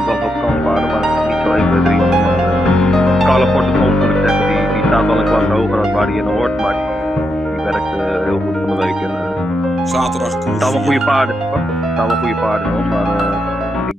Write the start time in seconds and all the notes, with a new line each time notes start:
Already playing: C2 D4 D5 F5 A#5
0.08 D5
0.21 F5
0.35 D4
0.47 D#1 D#2
0.63 D#4
0.76 G5
0.90 D#5
1.03 A#5
1.17 D#5
1.31 G5
1.45 D#4
1.57 F1 F2
1.72 C4
1.86 F5
2.00 C5
2.12 G#5
2.25 C5
2.39 F5
2.52 C4
2.65 F#1 F#2
2.80 C4
2.93 D#5
3.07 C5
3.21 A5
3.35 C5
3.48 D#5
3.61 C4
3.74 G1 G2
3.88 B3
4.01 D5
4.15 B4
4.28 G5
4.41 B4
4.56 D5
4.70 B3
4.83 G#1 G#2
4.98 D#4
5.12 C5
5.26 D#5
5.40 G2
5.55 F4
5.69 B4
5.84 F5
5.98 C2
6.14 D#4
6.28 C5
6.43 D#5
6.59 G5
6.73 D#5
6.88 C5
7.02 D#4
7.16 D#2
7.30 D#4
7.45 A#4
7.58 G5
7.72 A#5
7.85 G5
7.99 D#5
8.14 A#4
8.26 G2
8.40 D#4
8.54 A#4
8.68 G5
8.82 A#5
8.96 G5
9.09 D#5
9.23 A#4
9.36 F2
9.49 C4
9.63 C5
9.78 G#5
9.91 C6
10.05 G#5
10.19 C5
10.32 G#4
10.47 G#2
10.60 C4
10.74 F5
10.87 G#5
11.01 F6
11.14 G#5
11.28 C5
11.41 F5
11.55 E2
11.69 B3
11.83 E5
11.96 G#5
12.10 E6
12.23 G#5
12.37 B4
12.51 E5
12.64 A#1
12.78 C#4
12.92 E5
13.05 G#5
13.19 E6
13.33 G#5
13.47 C#5
13.61 E5
13.74 B1